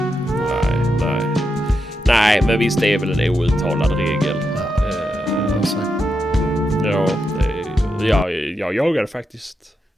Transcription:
Already playing: tine electric piano C#3 F#3 B3 F#4
0.12 maracas
0.27 upright bass B1, flugelhorn A#4, high conga, low conga, maracas, shaker
0.48 maracas
0.63 upright bass A#1, tine electric piano D3 G#3 C4 F4, kick, closed hi-hat, maracas
0.84 maracas
0.99 upright bass F2, flugelhorn A#4, closed hi-hat, shaker, maracas
1.20 maracas
1.35 flugelhorn G#4, snare, closed hi-hat, maracas
1.56 high conga, maracas
1.70 kick, low conga, shaker, maracas
1.91 maracas
2.06 upright bass F2, flugelhorn G4, kick, closed hi-hat, high conga, maracas
2.27 high conga, maracas
2.41 tine electric piano D3 G3 C4 F4, kick, closed hi-hat, shaker, maracas
2.63 high conga, maracas
2.77 snare, closed hi-hat, maracas
2.99 maracas
3.13 upright bass A#1, high conga, low conga, shaker, maracas
3.35 maracas
3.48 upright bass D#2, tine electric piano D3 G3 C4 F4, flugelhorn A#4, kick, closed hi-hat, maracas
3.70 maracas
3.84 flugelhorn C5, kick, closed hi-hat, shaker, maracas
4.06 maracas
4.21 flugelhorn D5, snare, closed hi-hat, maracas
4.42 high conga, maracas
4.56 flugelhorn D#5, low conga, shaker, maracas
4.78 upright bass G2, kick, maracas
4.91 closed hi-hat, high conga, maracas
5.13 high conga, maracas
5.26 tine electric piano G3 C4 D4 D#4, closed hi-hat, shaker, maracas
5.48 upright bass A2, flugelhorn D5, high conga, maracas
5.60 flugelhorn F4 G4, snare, closed hi-hat, maracas
5.84 maracas
5.99 upright bass D2, flugelhorn A4, high conga, low conga, maracas, shaker
6.20 maracas
6.33 upright bass C#2, tine electric piano D#3 A3 C#4 E4, kick, closed hi-hat, maracas
6.41 tine electric piano F4
6.56 maracas
6.70 upright bass G#2, flugelhorn A4, shaker, maracas
6.92 flugelhorn G#4, maracas
7.07 snare, closed hi-hat, maracas
7.28 flugelhorn A4, high conga, maracas
7.41 kick, low conga, shaker, maracas
7.63 flugelhorn F#4, maracas
7.77 upright bass G#2, flugelhorn F4, kick, closed hi-hat, high conga, maracas
7.99 high conga, maracas
8.12 tine electric piano D#3 G#3 C#4 G#4, kick, closed hi-hat, shaker, maracas

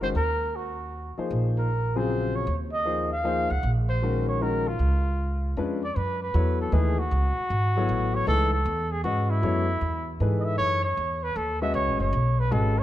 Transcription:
Already playing: upright bass F#1
0.00 upright piano D#3 G#3 C#4 F#4 C5, trumpet C5
0.15 upright bass D#2, trumpet A#4
0.56 trumpet F#4
1.18 upright piano F3 A#3 D#4 G#4 C5, muted upright bass stroke
1.31 upright bass A#1
1.58 trumpet A#4
1.95 upright piano C#3 F#3 C4 F4 G#4, trumpet C5
2.35 trumpet C#5
2.47 upright bass D#2
2.73 trumpet D#5
2.85 upright piano F3 A#3 D#4 G#4 C5
3.12 trumpet F5
3.24 upright piano F3 A#3 D#4 G#4 C5
3.50 upright bass C#2, trumpet F#5
3.63 upright bass A#1
3.89 trumpet C5
4.02 upright piano D#3 G#3 C#4 F#4 A#4
4.29 trumpet C#5
4.41 upright piano D#3 G#3 C#4 F#4 A#4, trumpet A#4
4.67 trumpet F4
4.79 upright bass C#2
5.57 upright bass F2, upright piano G#3 C#4 D4 F4 B4
5.84 trumpet D5
5.96 upright bass F#2, trumpet B4
6.22 trumpet B4
6.34 upright bass E2, upright piano F#3 B3 E4 A4 C#5
6.61 trumpet A4
6.72 upright bass D#2, upright piano E3 A3 D#4 G#4 B4, trumpet G#4
6.99 trumpet F#4
7.11 upright bass C#2
7.37 muted upright bass stroke
7.50 upright bass G#1
7.76 upright piano F#3 B3 E4 A4 C#5
7.89 upright bass A1
8.15 trumpet C#5
8.26 upright bass C#2, upright piano E3 A3 D#4 G#4 B4, trumpet A4
8.53 trumpet A4
8.65 upright bass E2
8.91 trumpet G#4
9.04 upright bass G#2, upright piano G#3 C#4 F#4 B4 D#5, trumpet F#4
9.30 trumpet E4
9.42 upright bass F#2, upright piano F#3 B3 E4 A4 C#5
9.81 upright bass E2
10.20 upright bass G#2, upright piano E3 D#4 G#4 A4 B4
10.40 trumpet D#5
10.44 trumpet E5
10.58 upright bass F#2, trumpet C#5
10.84 trumpet C#5
10.97 upright bass E2
11.23 trumpet B4
11.36 upright bass D#2, trumpet A4
11.61 upright piano G#3 C#4 F#4 B4 D#5, trumpet E5
11.74 upright bass C#2, trumpet C#5
11.88 upright bass A1
12.00 upright bass F#1, trumpet C#5
12.13 upright bass B1
12.39 trumpet B4
12.51 upright bass G#1, upright piano G#3 C#4 F#4 B4 D#5, trumpet A4
12.78 trumpet C#5

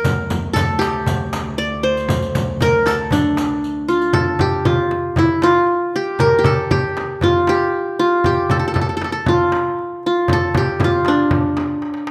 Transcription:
Already playing: qanun A#4
0.04 cello D2, riq, darbuka dum, frame drum
0.30 riq, frame drum
0.53 qanun A4, riq, darbuka dum, frame drum
0.69 darbuka ka
0.79 qanun G4, riq, darbuka tek, frame drum
1.06 riq, darbuka dum, frame drum
1.33 riq, darbuka tek, frame drum
1.58 qanun D5, riq
1.83 qanun C5, darbuka ka
1.97 riq
2.08 riq, frame drum, darbuka dum
2.22 riq
2.35 riq, frame drum, darbuka dum
2.61 qanun A#4, riq, darbuka dum, frame drum
2.86 qanun A4, riq, darbuka tek, frame drum
3.11 qanun D4, riq, darbuka dum, frame drum
3.37 riq, darbuka tek, frame drum
3.63 riq, darbuka ka
3.88 qanun F4, riq
4.02 riq
4.13 qanun A4, darbuka dum, frame drum
4.39 qanun G4, darbuka dum, frame drum
4.65 qanun F4, darbuka dum, frame drum
4.91 frame drum
5.16 qanun E4, darbuka dum, frame drum
5.42 qanun F4, darbuka tek, frame drum
5.67 darbuka ka
5.93 qanun G4, darbuka ka
6.19 qanun A#4, frame drum, darbuka dum
6.39 qanun G4
6.44 qanun A4, frame drum, darbuka dum
6.71 qanun G4, darbuka dum, frame drum
6.97 darbuka tek, frame drum
7.21 qanun F4, darbuka dum, frame drum
7.47 qanun G4, darbuka tek, frame drum
7.74 darbuka ka
7.99 qanun F4, darbuka ka
8.24 qanun G4, darbuka dum, frame drum
8.50 qanun A4, darbuka dum, frame drum
8.59 qanun A4
8.68 qanun A4
8.74 qanun A4, frame drum, darbuka dum
8.81 qanun A4
8.89 qanun A4
8.97 qanun A4
9.01 qanun A4, darbuka tek, frame drum
9.12 qanun A4
9.26 qanun F4, frame drum, darbuka dum
9.52 darbuka tek, frame drum
9.79 darbuka ka
10.03 qanun F4, darbuka ka
10.28 darbuka dum, frame drum
10.33 qanun A4
10.54 qanun G4, darbuka dum, frame drum
10.80 darbuka dum, frame drum
10.84 qanun F4
10.92 darbuka ka
11.05 qanun D4, darbuka tek, frame drum
11.31 frame drum, darbuka dum
11.57 darbuka tek, frame drum
11.82 darbuka tek
11.94 darbuka ka
12.07 darbuka tek

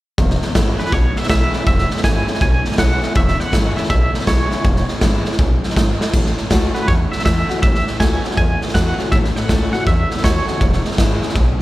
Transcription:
0.18 upright bass E1, steel-string acoustic guitar E2, kick, snare
0.30 snare
0.42 muted upright bass stroke, snare
0.55 upright bass G#1, steel-string acoustic guitar E3 G#3 C#4 E4, kick, snare, hi-hat pedal
0.78 steel-string acoustic guitar C#4 E4, clean electric guitar B4, muted upright bass stroke, snare
0.86 snare
0.92 upright bass B1, steel-string acoustic guitar B2, clean electric guitar C#5, kick, snare
1.16 clean electric guitar E5, muted upright bass stroke, snare
1.23 snare
1.28 upright bass B1, steel-string acoustic guitar E3 G#3 C#4 E4, clean electric guitar E5, kick, snare, hi-hat pedal
1.53 muted upright bass stroke, snare
1.67 upright bass E1, steel-string acoustic guitar E2, clean electric guitar E5, kick, snare
1.78 snare
1.90 muted upright bass stroke, snare
1.97 snare
2.03 upright bass G#1, steel-string acoustic guitar E3 G#3 C#4 E4, clean electric guitar G#5, kick, snare, hi-hat pedal
2.27 steel-string acoustic guitar C#4 E4, muted upright bass stroke, snare
2.35 snare
2.41 upright bass B1, steel-string acoustic guitar B2, clean electric guitar G#5, kick, snare
2.65 muted upright bass stroke, snare
2.72 snare
2.78 upright bass B1, steel-string acoustic guitar E3 G#3 C#4 E4, clean electric guitar F#5, kick, snare, hi-hat pedal
3.02 steel-string acoustic guitar C#4 E4, muted upright bass stroke, snare
3.15 upright bass E1, steel-string acoustic guitar E2, clean electric guitar E5, kick, snare
3.28 snare
3.40 clean electric guitar F#5, muted upright bass stroke, snare
3.52 upright bass G#1, steel-string acoustic guitar E3 G#3 C#4 E4, kick, snare, hi-hat pedal
3.76 steel-string acoustic guitar C#4 E4, clean electric guitar E5, muted upright bass stroke, snare
3.84 snare
3.90 upright bass B1, steel-string acoustic guitar B2, clean electric guitar E5, kick, snare
4.14 muted upright bass stroke, snare
4.21 snare
4.27 upright bass B1, steel-string acoustic guitar E3 G#3 C#4 E4, clean electric guitar C#5, kick, snare, hi-hat pedal
4.51 steel-string acoustic guitar C#4 E4, muted upright bass stroke, snare
4.65 upright bass E1, steel-string acoustic guitar E2, kick, snare
4.76 snare
4.88 muted upright bass stroke, snare
5.01 upright bass G#1, steel-string acoustic guitar E3 G#3 C#4 E4, kick, snare, hi-hat pedal
5.25 steel-string acoustic guitar C#4 E4, muted upright bass stroke, snare
5.32 snare
5.39 upright bass B1, steel-string acoustic guitar F#2, kick, snare
5.63 muted upright bass stroke, snare
5.70 snare
5.76 upright bass G#1, steel-string acoustic guitar G#2, kick, snare, hi-hat pedal
6.01 muted upright bass stroke, snare
6.14 upright bass A1, steel-string acoustic guitar A2, kick, snare, splash
6.26 snare
6.37 muted upright bass stroke, snare
6.50 upright bass C#2, steel-string acoustic guitar E3 A3 C#4 F#4, kick, snare, hi-hat pedal
6.74 steel-string acoustic guitar C#4 F#4, clean electric guitar B4, muted upright bass stroke, snare
6.88 steel-string acoustic guitar E2, upright bass E2, clean electric guitar C#5, kick, snare
7.12 clean electric guitar E5, muted upright bass stroke, snare
7.19 snare
7.25 upright bass E2, steel-string acoustic guitar E3 A3 C#4 F#4, clean electric guitar E5, kick, snare, hi-hat pedal
7.49 steel-string acoustic guitar C#4 F#4, muted upright bass stroke, snare
7.62 upright bass A1, steel-string acoustic guitar A2, clean electric guitar E5, kick, snare
7.75 snare
7.87 muted upright bass stroke, snare
8.00 upright bass C#2, steel-string acoustic guitar E3 A3 C#4 F#4, clean electric guitar G#5, kick, snare, hi-hat pedal
8.24 steel-string acoustic guitar C#4 F#4, snare
8.31 snare
8.37 upright bass E2, steel-string acoustic guitar E2, clean electric guitar G#5, kick, snare
8.62 muted upright bass stroke, snare
8.68 snare
8.74 upright bass E2, steel-string acoustic guitar E3 A3 C#4 F#4, clean electric guitar F#5, kick, snare, hi-hat pedal
8.98 steel-string acoustic guitar C#4 F#4, muted upright bass stroke, snare
9.12 upright bass A1, steel-string acoustic guitar A2, clean electric guitar E5, kick, snare
9.24 snare
9.36 clean electric guitar F#5, muted upright bass stroke, snare
9.49 upright bass C#2, steel-string acoustic guitar E3 A3 C#4 F#4, kick, snare, hi-hat pedal
9.73 steel-string acoustic guitar C#4 F#4, clean electric guitar F#5, muted upright bass stroke, snare
9.87 steel-string acoustic guitar E2, upright bass E2, clean electric guitar E5, kick, snare
10.11 muted upright bass stroke, snare
10.18 snare
10.24 upright bass D#2, steel-string acoustic guitar E3 A3 C#4 F#4, clean electric guitar C#5, kick, snare, hi-hat pedal
10.47 steel-string acoustic guitar C#4 F#4, muted upright bass stroke, snare
10.61 upright bass E1, steel-string acoustic guitar E2, kick, snare
10.73 snare
10.85 muted upright bass stroke, snare
10.92 snare
10.97 upright bass G#1, steel-string acoustic guitar E3 G#3 C#4 E4, kick, snare, hi-hat pedal
11.22 steel-string acoustic guitar C#4 E4, muted upright bass stroke, snare
11.29 snare
11.35 upright bass B1, steel-string acoustic guitar B2, kick, snare

